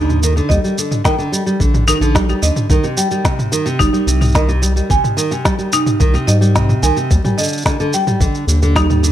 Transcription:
Already playing: D#2 D3 D#4
0.09 mid tom, shaker
0.23 D#3, shaker
0.37 D3, shaker
0.49 D#2 G3 D#5, kick, shaker
0.64 G3, shaker
0.78 D3, shaker
0.92 mid tom, shaker
1.04 D#3 G5, kick, snare, shaker
1.18 D3, shaker
1.32 G3, shaker
1.46 G3, shaker
1.60 A#1 D3, kick, shaker
1.74 mid tom, shaker
1.88 D#3 D#4, shaker
2.01 A#1 D3, shaker
2.15 G3, kick, snare, shaker
2.29 G3, shaker
2.42 D#2 D3 D#5, shaker
2.56 mid tom, shaker
2.69 C2 D#3, kick, shaker
2.84 C3, shaker
2.97 G3 G5, shaker
3.11 G3, shaker
3.25 C3, kick, snare, shaker
3.39 mid tom, shaker
3.52 D#3, shaker
3.66 C3, shaker
3.79 G1 G3 D#4, kick, shaker
3.93 G3, shaker
4.07 C2 C3, shaker
4.21 mid tom, shaker
4.25 shaker
4.28 shaker
4.32 D#3 D#5, kick, snare, shaker
4.35 shaker
4.49 C3, shaker
4.62 G3, shaker
4.76 G3, shaker
4.90 G#1 C3 G#5, kick, shaker
5.04 mid tom, shaker
5.17 D#3, shaker
5.31 C3, shaker
5.45 G3, kick, snare, shaker
5.59 G3, shaker
5.73 C3 D#4, shaker
5.86 mid tom, shaker
6.00 C2 D#3, kick, shaker
6.14 C3, shaker
6.27 G#2 G3 D#5, shaker
6.41 G3, shaker
6.55 C3, kick, snare, shaker
6.69 mid tom, shaker
6.83 C2 D#3 G#5, shaker
6.97 C3, shaker
7.11 D#2 G3, kick, shaker
7.25 G3, mid tom, shaker
7.38 D3 D#5, shaker
7.43 shaker
7.48 shaker
7.53 shaker
7.57 shaker
7.62 kick, shaker
7.66 D3, snare, shaker
7.80 D3, shaker
7.93 G3 G5, shaker
8.07 G3, mid tom, shaker
8.20 A#1 D3, kick, shaker
8.35 shaker
8.47 D#2 D3, shaker
8.62 D3, shaker
8.76 G3 D#4, kick, snare, shaker
8.90 G3, mid tom, shaker
9.03 D3, shaker

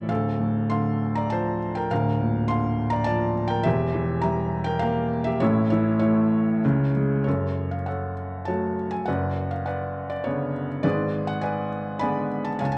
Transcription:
Already playing: A1 A2 E3 C#4 E4 F4 A4 A#4 C5 C#5 D5 E5
0.08 D1 D2 A4 F5
0.40 A2
0.70 D3 F5 C6
1.15 D5 A#5
1.30 F3 C5 A5
1.75 A#4 G5
1.91 D1 D2 A#4 F5
2.20 A#2
2.48 D3 F5 C6
2.90 D5 A#5
3.04 F3 D5 A5
3.48 A#4 G5
3.63 E1 E2 G4 E5
3.95 E3
4.22 G3 E5 A#5
4.64 A#4 G5
4.79 A#3 A#4 F5
5.24 G4 E5
5.40 A1 A2 E4 C#5
5.70 E3 E4 C#5
5.99 A3 E4 C#5
6.65 C#2 C#3
6.96 G#3
7.24 F#1 F#2 G#4 A4 C#5
7.71 F5
7.86 A4 C#5 F#5
8.45 F#3 A3 F#4 C#5 A5
8.91 G#5
9.06 F#1 F#2 B4 D5 F#5
9.51 F5
9.66 B4 D5 F#5
10.10 D5
10.24 C#3 D3 B3 C#5
10.83 G#1 G#2 G#4 B4 D5
11.27 F#5
11.41 B4 D5 G#5
11.99 D3 G#3 B3 D5 G#5 B5
12.45 A5
12.59 C#2 C#5 F5 G#5
12.65 A5
12.72 G#5

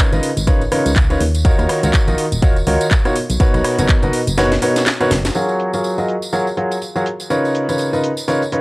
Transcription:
0.12 G#1 C#3 D#4 F4 A#4 B4 D#5, closed hi-hat, tambourine
0.23 open hi-hat
0.37 G#1, closed hi-hat, tambourine
0.47 C#3 D#4 F4 A#4 B4 C#5, kick, closed hi-hat
0.61 closed hi-hat, tambourine
0.72 C#3 D#4 F4 A#4 B4 C#5, cross-stick, open hi-hat
0.86 C#2, closed hi-hat, tambourine
0.96 kick, clap, closed hi-hat
1.10 C#3 D#4 F4 A#4 B4 C#5, closed hi-hat, tambourine
1.20 D#2, open hi-hat
1.35 closed hi-hat, tambourine
1.45 D#3 D#4 F4 F#4 A#4 C#5, kick, closed hi-hat, tambourine
1.59 D#2, cross-stick, closed hi-hat, tambourine
1.69 cross-stick, open hi-hat
1.83 C#2 D#3 D#4 F4 F#4 A#4 C#5, closed hi-hat, tambourine
1.94 kick, clap, closed hi-hat, tambourine
2.08 A#1 D#3 D#4 F4 F#4 A#4 D#5, closed hi-hat, tambourine
2.18 open hi-hat
2.32 D#1, closed hi-hat, tambourine
2.42 D#3 D#4 F4 F#4 A#4 C#5, kick, closed hi-hat
2.56 closed hi-hat, tambourine
2.67 C#2 D#3 D#4 F4 F#4 A#4 C#5, open hi-hat
2.81 closed hi-hat, tambourine
2.91 kick, clap, closed hi-hat, tambourine
3.05 B2 D#4 F4 F#4 A#4 C#5, cross-stick, closed hi-hat, tambourine
3.16 open hi-hat
3.30 B1, closed hi-hat, tambourine
3.40 B2 D#4 F#4 A#4 B4 C#5, kick, closed hi-hat
3.54 B1, cross-stick, closed hi-hat, tambourine
3.64 cross-stick, open hi-hat
3.78 F#1 B2 D#4 F#4 A#4 B4 C#5, closed hi-hat, tambourine
3.89 kick, clap, closed hi-hat, tambourine
4.02 F#1 B2 D#4 F#4 A#4 B4 D#5, closed hi-hat, tambourine
4.13 open hi-hat
4.27 F#1, closed hi-hat, tambourine
4.38 B2 D#4 F#4 A#4 B4 C#5, snare, closed hi-hat, tambourine
4.52 snare, closed hi-hat, tambourine
4.62 B2 D#4 F#4 A#4 B4 C#5, open hi-hat
4.76 snare, closed hi-hat, tambourine
4.86 snare, clap, closed hi-hat, tambourine
5.00 B2 D#4 F#4 A#4 B4 C#5, closed hi-hat, tambourine
5.11 F#1, snare, open hi-hat
5.25 snare, closed hi-hat, tambourine
5.35 F#3 F4 F#4 G#4 A#4 C#5, closed hi-hat, tambourine, cabasa
5.49 closed hi-hat, tambourine, cabasa
5.60 closed hi-hat, cabasa
5.73 F#3 F4 F#4 G#4 A#4 C#5, closed hi-hat, tambourine, cabasa
5.84 closed hi-hat, tambourine, cabasa
5.98 F#3 F4 F#4 G#4 A#4 D#5, closed hi-hat, tambourine, cabasa
6.08 closed hi-hat, cabasa
6.22 closed hi-hat, tambourine, cabasa
6.33 F#3 F4 F#4 G#4 A#4 C#5, closed hi-hat, tambourine, cabasa
6.47 closed hi-hat, tambourine, cabasa
6.57 F#3 F4 F#4 G#4 A#4 C#5, closed hi-hat, cabasa
6.71 closed hi-hat, tambourine, cabasa
6.82 closed hi-hat, tambourine, cabasa
6.95 F#3 F4 F#4 G#4 A#4 C#5, closed hi-hat, tambourine, cabasa
7.06 closed hi-hat, cabasa
7.20 closed hi-hat, tambourine, cabasa
7.30 C#3 D#4 F4 A#4 B4 C#5, closed hi-hat, tambourine, cabasa
7.44 closed hi-hat, tambourine, cabasa
7.55 closed hi-hat, cabasa
7.69 C#3 D#4 F4 A#4 B4 C#5, closed hi-hat, tambourine, cabasa
7.78 closed hi-hat, tambourine, cabasa
7.93 C#3 D#4 F4 A#4 B4 D#5, closed hi-hat, tambourine, cabasa
8.04 closed hi-hat, cabasa
8.17 closed hi-hat, tambourine, cabasa
8.28 C#3 D#4 F4 A#4 B4 C#5, closed hi-hat, tambourine, cabasa
8.42 closed hi-hat, tambourine, cabasa
8.52 C#3 D#4 F4 A#4 B4 C#5, closed hi-hat, cabasa

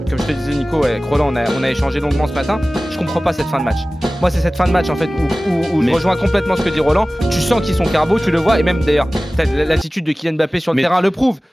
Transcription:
Already playing: A#1 A#3 C4 C#4 F4 G#4
0.07 kick, shaker
0.18 G#1 F4, snare, closed hi-hat, shaker
0.39 shaker
0.51 closed hi-hat, low conga, shaker
0.71 shaker
0.82 A#1 G#4, closed hi-hat, shaker
1.03 shaker
1.14 kick, closed hi-hat, low conga, shaker
1.34 high conga, shaker
1.46 C2 A#4, snare, closed hi-hat, high conga, shaker
1.68 shaker
1.79 kick, closed hi-hat, low conga, shaker
2.00 shaker
2.09 C#2 B3 C#4 D#4 F4, kick, closed hi-hat, shaker
2.13 D#4 G#4
2.31 snare, shaker
2.43 closed hi-hat, shaker
2.63 kick, closed hi-hat, shaker
2.74 F2, snare, closed hi-hat, shaker
2.94 shaker
3.07 B5, closed hi-hat, low conga, shaker
3.27 shaker
3.38 D#2 A#5, closed hi-hat, shaker
3.59 G#5, shaker
3.70 G5, kick, closed hi-hat, low conga, shaker
3.92 high conga, shaker
4.01 C#2 F5, snare, closed hi-hat, high conga, shaker
4.23 kick, shaker
4.34 C#5, kick, closed hi-hat, low conga, shaker
4.55 closed hi-hat, shaker
4.64 D#2 A#3 D4 D#4 F4 G4, kick, closed hi-hat, shaker
4.69 G4
4.87 shaker
4.98 closed hi-hat, shaker
5.18 kick, shaker
5.29 F2, snare, closed hi-hat, shaker
5.51 shaker
5.62 closed hi-hat, low conga, shaker
5.82 shaker
5.93 A#1 A#4, closed hi-hat, shaker
6.14 shaker
6.26 kick, closed hi-hat, low conga, shaker
6.46 muted upright bass stroke, high conga, shaker
6.57 F1, snare, closed hi-hat, high conga, shaker
6.78 shaker
6.89 kick, closed hi-hat, low conga, shaker
7.09 shaker
7.19 G1 A#3 C#4 F4 G4, kick, closed hi-hat, shaker
7.23 C#5
7.42 shaker
7.53 A4, closed hi-hat, shaker
7.73 kick, shaker
7.84 A1 A#4, snare, closed hi-hat, shaker
8.05 shaker
8.17 closed hi-hat, low conga, shaker
8.37 closed hi-hat, shaker
8.47 C2 A#3 C4 C#4 E4, closed hi-hat, shaker
8.51 G4
8.70 shaker
8.81 kick, closed hi-hat, low conga, shaker
9.01 high conga, shaker
9.12 G1, snare, closed hi-hat, high conga, shaker
9.33 kick, shaker
9.45 G4, kick, closed hi-hat, low conga, shaker
9.65 F4, shaker
9.74 F1 G3 C4 D#4 F4, kick, closed hi-hat, shaker

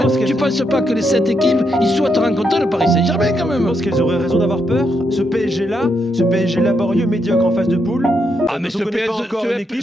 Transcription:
0.01 C3 C5
0.37 G3
0.69 D#5
0.73 D#4
1.02 C#5
1.09 G3
1.38 D#5
1.44 C4
1.73 F5
1.78 G3
2.07 D#5
2.14 D#4
2.44 G5
2.52 G4
2.81 F5
2.86 F2
3.18 C3 D#5
3.59 F3
3.92 C3 C5
4.30 F3 C5
4.71 C3
5.07 G#3
5.44 C4
5.80 A#2 A#4
6.18 F3 C#5
6.56 A#3 C5
6.94 F3
7.29 A#3 C#5
7.66 F3
8.03 C#4 F5
8.39 F4 D#5

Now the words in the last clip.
penses qu'elles- Tu penses pas que les sept équipes, ils souhaitent rencontrer le Paris Saint-Germain quand même penses qu'elles auraient raison d'avoir peur Ce PSG-là, ce PSG laborieux, médiocre en phase de poule Ah, euh, mais ce encore ce- équipe.